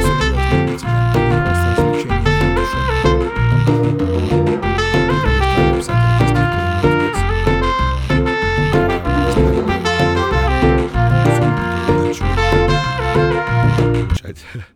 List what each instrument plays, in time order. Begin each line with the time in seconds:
Already playing: nylon-string guitar F4 A4
0.04 trumpet C5, high conga, high timbale, short guiro
0.20 upright bass C2, trumpet A4, high conga, high timbale, long guiro
0.37 trumpet G4
0.51 upright bass F2, nylon-string guitar C4 F4 A4, high conga, high timbale, short guiro
0.67 high timbale, short guiro
0.83 upright bass A#1, trumpet F4, high conga, high timbale, long guiro
1.14 nylon-string guitar D4 F4 A#4, trumpet G4, high conga, high timbale, short guiro
1.30 trumpet F4, high conga, high timbale, short guiro
1.46 upright bass F2, high conga, high timbale, long guiro
1.77 upright bass F2, nylon-string guitar D4 F4 A#4, high conga, high timbale, short guiro
1.93 high timbale, short guiro
2.09 upright bass F1, trumpet G4, high conga, high timbale, long guiro
2.25 trumpet A4, high conga
2.40 nylon-string guitar C4 F4 A4, high conga, high timbale, short guiro
2.56 trumpet C5, high timbale, short guiro
2.72 upright bass C2, high conga, high timbale, long guiro
2.89 trumpet A4
3.04 upright bass C2, nylon-string guitar C4 F4 A4, trumpet C5, high conga, high timbale, low timbale, short guiro
3.20 trumpet A#4, high timbale, short guiro
3.35 upright bass A#1, high conga, high timbale, long guiro
3.52 high conga
3.67 nylon-string guitar D4 F4 A#4, high conga, high timbale, short guiro
3.83 high conga, high timbale, short guiro
3.99 upright bass F2, high conga, high timbale, long guiro
4.15 low timbale
4.30 upright bass F2, nylon-string guitar D4 F4 A#4, high conga, low timbale, short guiro
4.47 low timbale, short guiro
4.62 upright bass F1, trumpet G4, high conga, high timbale, long guiro
4.78 trumpet A4
4.93 nylon-string guitar C4 F4 A4, high conga, high timbale, short guiro
5.10 trumpet C5, high conga, high timbale, short guiro
5.25 upright bass C2, trumpet A4, high conga, high timbale, long guiro
5.41 trumpet G4
5.57 upright bass C2, nylon-string guitar C4 F4 A4, high conga, high timbale, low timbale, short guiro
5.73 high timbale, short guiro
5.88 upright bass A#1, trumpet F4, high conga, high timbale, long guiro
6.20 nylon-string guitar D4 F4 A#4, trumpet G4, high conga, high timbale, short guiro
6.35 trumpet F4, high conga, high timbale, short guiro
6.52 upright bass F2, high conga, high timbale, long guiro
6.82 upright bass F2, nylon-string guitar D4 F4 A#4, trumpet A#4, high conga, high timbale, short guiro
6.99 high timbale, short guiro
7.14 upright bass F1, trumpet G4, high conga, high timbale, long guiro
7.29 trumpet A4
7.46 nylon-string guitar C4 F4 A4, trumpet A4, high conga, high timbale, short guiro
7.62 trumpet C5, high timbale, short guiro
7.79 upright bass C2, high conga, high timbale, long guiro
8.10 upright bass C2, nylon-string guitar C4 F4 A4, trumpet A4, high conga, high timbale, short guiro
8.26 trumpet A4, high timbale, short guiro
8.42 upright bass F1, high conga, high timbale, long guiro
8.57 high conga
8.73 nylon-string guitar C4 F4 A4, trumpet F4, high conga, high timbale, short guiro
8.88 trumpet G4, high timbale, short guiro
9.04 upright bass C2, trumpet F4, high conga, high timbale, long guiro
9.16 high timbale
9.26 low timbale
9.36 upright bass C2, nylon-string guitar C4 F4 A4, high conga, low timbale, short guiro
9.47 low timbale
9.52 short guiro
9.57 low timbale
9.68 upright bass F2, accordion C4, trumpet G4, high conga, high timbale, long guiro
9.85 accordion F4, trumpet A4
9.99 nylon-string guitar C4 F4 A4, high conga, high timbale, short guiro
10.15 accordion G4, trumpet C5, high timbale, short guiro
10.31 upright bass C2, accordion F4, trumpet A4, high conga, high timbale, long guiro
10.48 accordion C4, trumpet G4
10.62 upright bass C2, nylon-string guitar C4 F4 A4, high conga, high timbale, low timbale, short guiro
10.78 high timbale, short guiro
10.93 upright bass A#1, accordion A#3, trumpet F4, high conga, high timbale, long guiro
11.09 accordion C4, trumpet F4, high conga
11.25 nylon-string guitar D4 F4 A#4, accordion D4, trumpet G4, high conga, high timbale, short guiro
11.41 accordion A#3, trumpet F4, high conga, high timbale, short guiro
11.57 upright bass F2, high conga, high timbale, long guiro
11.88 upright bass F2, nylon-string guitar D4 F4 A#4, high conga, low conga, high timbale, short guiro
12.05 high timbale, short guiro
12.21 upright bass F1, accordion C4, trumpet G4, high conga, high timbale, long guiro
12.36 accordion F4, trumpet A4
12.52 nylon-string guitar C4 F4 A4, high conga, high timbale, short guiro
12.67 accordion F4, trumpet C5, high conga, high timbale, short guiro
12.83 upright bass C2, high conga, high timbale, long guiro
12.99 accordion F4, trumpet A4
13.14 upright bass C2, nylon-string guitar C4 F4 A4, accordion F4, trumpet C5, high conga, high timbale, short guiro
13.31 accordion F4, trumpet A#4, high timbale, short guiro
13.47 upright bass A#1, high conga, high timbale, long guiro
13.63 high conga, low conga
13.77 nylon-string guitar D4 F4 A#4, high conga, high timbale, short guiro
13.94 high timbale, short guiro
14.10 upright bass F2, high conga, high timbale, long guiro